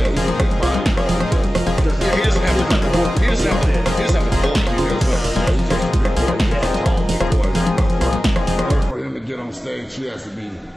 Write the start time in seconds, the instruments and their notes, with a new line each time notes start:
Already playing: string section F4 A#4 D#5 F5
0.05 synth arpeggio sound G3, cross-stick, closed hi-hat
0.17 analog synth bass F1, analog polysynth F3 C4 G#4, synth arpeggio sound F3, open hi-hat
0.28 synth arpeggio sound F3, closed hi-hat
0.40 synth arpeggio sound F3, kick, cross-stick, closed hi-hat, ride
0.51 synth arpeggio sound F3, closed hi-hat
0.63 analog synth bass C2, analog polysynth F3 C4 G#4, synth arpeggio sound F4, cross-stick, open hi-hat
0.74 synth arpeggio sound G3, closed hi-hat
0.86 synth arpeggio sound F3, kick, snare, closed hi-hat, ride
0.97 analog polysynth F3 C4 G#4, synth arpeggio sound F3, cross-stick, closed hi-hat
1.09 analog synth bass F1, synth arpeggio sound F3, open hi-hat
1.20 synth arpeggio sound F3, cross-stick, closed hi-hat
1.32 analog polysynth F3 C4 G#4, synth arpeggio sound F4, kick, closed hi-hat, ride
1.44 synth arpeggio sound G3, closed hi-hat
1.55 analog synth bass F1, synth arpeggio sound F3, cross-stick, open hi-hat
1.67 analog synth bass F1, analog polysynth F3 C4 G#4, synth arpeggio sound F3, closed hi-hat
1.78 synth arpeggio sound F3, kick, cross-stick, closed hi-hat, ride
1.90 synth arpeggio sound F3, closed hi-hat
2.01 analog synth bass F1, analog polysynth F3 C4 G#4, synth arpeggio sound F4, open hi-hat
2.13 synth arpeggio sound G3, cross-stick, closed hi-hat
2.24 synth arpeggio sound F3, kick, closed hi-hat, ride
2.36 synth arpeggio sound F3, cross-stick, closed hi-hat
2.47 analog synth bass C2, analog polysynth F3 C4 G#4, synth arpeggio sound F3, open hi-hat
2.59 synth arpeggio sound F3, closed hi-hat
2.70 synth arpeggio sound F4, kick, cross-stick, snare, closed hi-hat, ride
2.82 analog polysynth F3 C4 G#4, synth arpeggio sound G3, closed hi-hat
2.94 analog synth bass F1, synth arpeggio sound F3, cross-stick, open hi-hat
3.05 synth arpeggio sound F3, closed hi-hat
3.17 analog polysynth F3 C4 G#4, synth arpeggio sound F3, kick, closed hi-hat, ride
3.28 synth arpeggio sound F3, cross-stick, closed hi-hat
3.40 analog synth bass F1, synth arpeggio sound F4, open hi-hat
3.51 analog synth bass F1, analog polysynth F3 C4 G#4, synth arpeggio sound G3, cross-stick, closed hi-hat
3.63 synth arpeggio sound F3, kick, closed hi-hat, ride
3.74 synth arpeggio sound F3, closed hi-hat
3.86 analog synth bass F1, analog polysynth F3 C4 G#4, synth arpeggio sound F3, cross-stick, open hi-hat
3.97 synth arpeggio sound F3, closed hi-hat
4.09 synth arpeggio sound F4, kick, cross-stick, closed hi-hat, ride
4.21 synth arpeggio sound G3, closed hi-hat
4.32 analog synth bass F1, synth arpeggio sound F3, analog polysynth F3 C4 G#4, kick, open hi-hat
4.44 synth arpeggio sound F3, cross-stick, closed hi-hat
4.55 synth arpeggio sound F3, kick, snare, closed hi-hat, ride
4.67 synth arpeggio sound F3, analog polysynth F3 C4 G#4, cross-stick, closed hi-hat
4.78 analog synth bass F1, synth arpeggio sound F4, open hi-hat
4.90 synth arpeggio sound G3, closed hi-hat
5.01 analog polysynth F3 C4 G#4, synth arpeggio sound F3, kick, closed hi-hat, crash, ride
5.13 synth arpeggio sound F3, cross-stick, closed hi-hat
5.24 analog synth bass F1, synth arpeggio sound F4, open hi-hat
5.36 analog synth bass F1, analog polysynth F3 C4 G#4, synth arpeggio sound G3, closed hi-hat
5.47 synth arpeggio sound F3, kick, cross-stick, closed hi-hat, ride
5.59 synth arpeggio sound F3, closed hi-hat
5.70 analog synth bass F1, synth arpeggio sound F3, analog polysynth F3 C4 G#4, cross-stick, open hi-hat
5.82 synth arpeggio sound F3, closed hi-hat
5.93 synth arpeggio sound F4, kick, closed hi-hat, ride
6.05 synth arpeggio sound G3, cross-stick, closed hi-hat
6.17 analog synth bass C2, synth arpeggio sound F3, analog polysynth F3 C4 G#4, open hi-hat
6.23 string section G#5
6.28 synth arpeggio sound F3, cross-stick, closed hi-hat
6.40 synth arpeggio sound F3, kick, snare, closed hi-hat, ride
6.51 synth arpeggio sound F3, analog polysynth F3 C4 G#4, closed hi-hat
6.63 analog synth bass F1, synth arpeggio sound F4, cross-stick, open hi-hat
6.74 synth arpeggio sound G3, closed hi-hat
6.86 synth arpeggio sound F3, analog polysynth F3 C4 G#4, kick, cross-stick, closed hi-hat, ride
6.97 synth arpeggio sound F3, closed hi-hat
7.09 analog synth bass F1, synth arpeggio sound F3, open hi-hat
7.20 analog synth bass F1, synth arpeggio sound F3, analog polysynth F3 C4 G#4, cross-stick, closed hi-hat
7.32 synth arpeggio sound F4, kick, closed hi-hat, ride
7.44 synth arpeggio sound G3, cross-stick, closed hi-hat
7.55 analog synth bass F1, synth arpeggio sound F3, analog polysynth F3 C4 G#4, open hi-hat
7.67 synth arpeggio sound F3, closed hi-hat
7.78 synth arpeggio sound F3, kick, cross-stick, closed hi-hat, ride
7.90 synth arpeggio sound F3, closed hi-hat
8.01 analog synth bass C2, analog polysynth F3 C4 G#4, synth arpeggio sound F4, cross-stick, open hi-hat
8.13 synth arpeggio sound G3, closed hi-hat
8.24 synth arpeggio sound F3, kick, snare, closed hi-hat, ride
8.36 synth arpeggio sound F3, analog polysynth F3 C4 G#4, cross-stick, closed hi-hat
8.47 analog synth bass F1, synth arpeggio sound F3, open hi-hat
8.59 synth arpeggio sound F3, cross-stick, closed hi-hat
8.70 analog polysynth F3 C4 G#4, synth arpeggio sound F4, kick, closed hi-hat, ride
8.82 synth arpeggio sound G3, closed hi-hat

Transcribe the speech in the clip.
Yeah, he's a big body, but he doesn't. Doesn't Yeah, he doesn't have, he doesn't the, have the work. that He doesn't have built the. in. He doesn't have the bulk you He do. doesn't but- have, yeah, he's just a big boy. He's Yeah. just a tall, big boy. You know, for him, in order for him to get on stage, he has to be